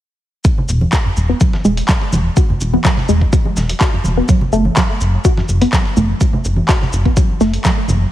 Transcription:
0.45 F#3, kick, shaker
0.58 low conga
0.69 E1, shaker
0.81 high conga
0.93 F#4, kick, snare, clap, shaker
1.05 F#2
1.17 E1, shaker
1.29 B3
1.41 F#3, kick, shaker
1.53 snare, high conga
1.65 E1 G#3, shaker
1.77 closed hi-hat
1.89 F#3, kick, snare, clap, shaker
2.01 snare
2.12 E1, high conga, low conga, shaker
2.37 F#4, kick, shaker
2.49 F#2, low conga
2.61 E1, shaker
2.73 B3, high conga
2.85 F#3, kick, snare, clap, shaker
2.97 snare, low conga
3.09 E1 G#3, shaker
3.21 kick
3.33 F#3, kick, shaker
3.45 high conga
3.57 E1, snare, shaker
3.69 closed hi-hat
3.81 F#4, kick, snare, clap, shaker
3.93 F#2
4.04 E1, high conga, low conga, shaker
4.17 B3
4.29 F#3, kick, shaker
4.41 low conga
4.53 F#1 A3, shaker
4.65 high conga
4.77 F#3, kick, snare, clap, shaker
5.01 F#1, shaker
5.25 F#4, kick, shaker
5.37 F#2, snare, high conga
5.49 F#1, shaker
5.61 B3, closed hi-hat
5.73 F#3, kick, snare, clap, shaker
5.85 snare
5.97 F#1 A3, high conga, low conga, shaker
6.21 F#3, kick, shaker
6.33 low conga
6.45 F#1, shaker
6.56 high conga
6.69 F#4, kick, snare, clap, shaker
6.81 F#2, snare, low conga
6.93 F#1, shaker
7.05 B3, kick
7.17 F#3, kick, shaker
7.30 high conga
7.41 F#1 A3, snare, shaker
7.54 closed hi-hat
7.65 F#3, kick, snare, clap, shaker
7.88 F#1, high conga, low conga, shaker

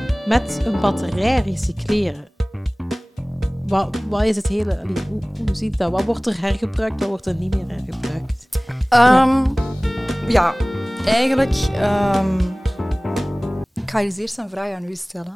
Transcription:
Already playing: D3 A#3 C4 E4 C5
0.09 D5, kick, closed hi-hat
0.35 D2 D3 D#3 F#4, kick, closed hi-hat, cowbell
0.48 D3 F#3 C4 D4 D#4 A4
0.61 kick, closed hi-hat
0.73 D2 F#3 C4 D4 D#4 A4
0.86 F2, high tom, cowbell
1.12 D2, mid tom
1.26 floor tom
1.37 G1, kick, closed hi-hat, cowbell
1.63 kick, closed hi-hat
1.77 A#1, closed hi-hat
1.89 G1, snare, clap, closed hi-hat, cowbell
2.15 closed hi-hat
2.40 muted slap bass stroke, kick, closed hi-hat, cowbell
2.54 G2
2.66 kick, closed hi-hat
2.79 F2
2.91 snare, clap, closed hi-hat, cowbell
3.17 F1, closed hi-hat
3.42 F1, kick, closed hi-hat, cowbell
3.69 closed hi-hat
3.82 F1, closed hi-hat
3.94 D#2, snare, clap, closed hi-hat, cowbell
4.20 kick, closed hi-hat
4.45 muted slap bass stroke, kick, closed hi-hat, cowbell
4.59 F2
4.71 kick, closed hi-hat
4.85 G2
4.96 G1, snare, clap, closed hi-hat, cowbell
5.22 G1, closed hi-hat
5.36 closed hi-hat
5.48 kick, closed hi-hat, cowbell
5.73 kick, closed hi-hat
5.87 B1, closed hi-hat
5.99 D2, snare, clap, closed hi-hat, cowbell
6.25 closed hi-hat
6.50 muted slap bass stroke, kick, closed hi-hat, cowbell
6.64 G2
6.76 kick, closed hi-hat
6.90 D2
7.01 snare, clap, closed hi-hat, cowbell
7.27 G1, closed hi-hat
7.52 C2, kick, closed hi-hat, cowbell
7.78 closed hi-hat
7.92 A#1, closed hi-hat
8.04 C2, snare, clap, closed hi-hat, cowbell
8.30 kick, closed hi-hat
8.55 muted slap bass stroke, kick, closed hi-hat, cowbell
8.69 C3
8.81 kick, closed hi-hat
8.95 A#2
9.06 C2, snare, clap, closed hi-hat, cowbell
9.31 D2, closed hi-hat
9.46 kick
9.57 G1 F3 G3 A#3 D4 F4 G4 A4, kick, crash, cowbell
9.83 G3 A#3 D4 F4 A4 A#4, kick, closed hi-hat
9.97 A#1
10.09 G1, snare, clap, closed hi-hat, cowbell
10.22 G3 A#3 D4 F4 A4
10.35 C5, kick, closed hi-hat
10.60 G3 A#3 D4 F4 A#4, muted slap bass stroke, kick, closed hi-hat, cowbell
10.74 G2
10.86 closed hi-hat
10.99 F2
11.11 snare, clap, closed hi-hat, cowbell
11.36 F1 F3 G3 C4 D#4 F4 G4 A4, closed hi-hat
11.51 kick
11.63 F1, kick, closed hi-hat, cowbell
11.76 G3 C4 D#4 F4 A4
11.89 closed hi-hat
12.02 F1
12.14 D#2, snare, clap, closed hi-hat, cowbell
12.40 kick, closed hi-hat
12.66 muted slap bass stroke, kick, closed hi-hat, cowbell
12.78 F2 G3 C4 D#4 F4 A4
12.91 G5, kick, closed hi-hat
13.04 G2 G3 C4 D#4 F4 A4 F5
13.16 G1 D5, snare, clap, closed hi-hat, cowbell
13.42 G1 G3 B3 D4 F4 G#4, closed hi-hat

